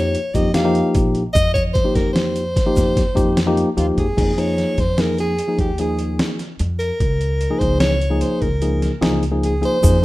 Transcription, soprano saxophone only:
Already playing: C#5
0.34 D#5
0.54 F5
1.33 D#5
1.54 C#5
1.73 C5
1.95 A#4
2.13 C5
3.77 F4
3.99 G#4
4.40 C#5
4.80 C5
5.00 A#4
5.20 G#4
5.60 G4
5.81 G#4
6.79 A#4
7.59 C5
7.80 C#5
8.21 C5
8.42 A#4
9.45 G#4
9.65 C5

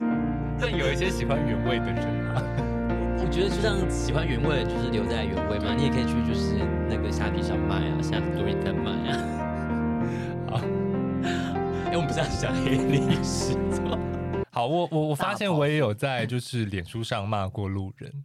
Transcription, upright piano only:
Already playing: F3 G3 A#3 D#4 F4
0.11 D3
0.73 F3
1.04 A#3
1.35 D4
1.66 F4
1.97 D4
2.58 A#3
2.89 F3
3.20 D3
3.51 F3
3.82 D3
4.44 F3
4.75 A#3
5.06 A#3
5.37 D#4
5.68 A#3
6.30 G3
6.61 F3
6.92 D#3
7.23 F3
7.54 D#3
8.15 F3
8.46 G3
8.77 A#3
9.08 F4
9.39 D#4
9.70 A#3
10.01 F3
10.62 G3
10.94 C4
11.24 F4
11.55 G4
11.86 F4
12.48 C4
12.79 G3
13.10 F3
13.41 G3
13.72 F3
14.33 G3

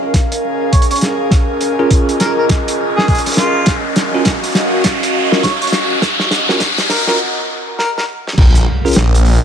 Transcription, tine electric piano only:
1.79 C#4 F4 G#4 A#4
4.14 C#4 F4 F#4 A#4
5.32 C#4 F4 F#4 A#4
6.49 C#4 F4 F#4 A#4
7.08 C#4 F4 F#4 A#4
8.85 C#4 F4 G#4 A#4

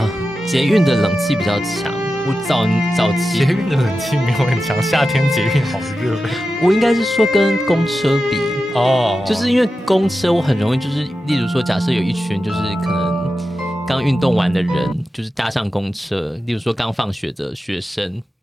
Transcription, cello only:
0.00 G4
0.36 A#4
0.71 D5
1.40 F4
1.76 G4
2.45 F4
3.51 C4
3.86 E4
4.21 F4
4.57 A4
4.92 C5
5.63 C4
5.97 D#4
6.30 F4
6.64 G#4
7.00 C5
7.74 G#4
8.85 F#4
9.24 B3
10.03 C4

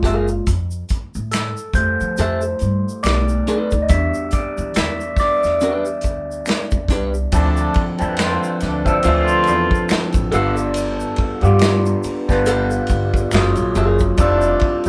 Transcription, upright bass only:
0.03 F#1
0.47 F2
1.15 A2
1.74 F2
2.01 F3
2.18 F2
2.61 G2
3.04 B1
3.73 D2
3.90 E2
4.34 muted upright bass stroke
4.58 E3
4.76 E2
5.44 E2
6.05 D2
6.72 F2
6.89 C2
7.33 D2
8.01 F2
8.62 D2
8.86 D3
9.05 D2
9.48 E2
9.90 muted upright bass stroke
10.15 A1
10.33 G1
11.19 muted upright bass stroke
11.43 G2
12.05 muted upright bass stroke
12.29 G1
12.90 G1
13.33 F#1
13.58 A#1
13.76 F#1
14.19 F1

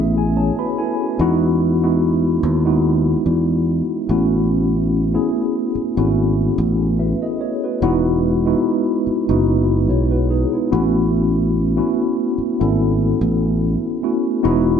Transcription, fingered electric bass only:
Already playing: A1
1.19 E2
2.43 D#2
3.26 E2
4.09 A1
5.75 muted fingered electric bass stroke
5.97 G#1
6.58 A1
7.82 E1
9.07 muted fingered electric bass stroke
9.29 F#1
9.90 B1
10.73 A1
12.38 muted fingered electric bass stroke
12.61 G#1
13.21 A1
14.45 E1

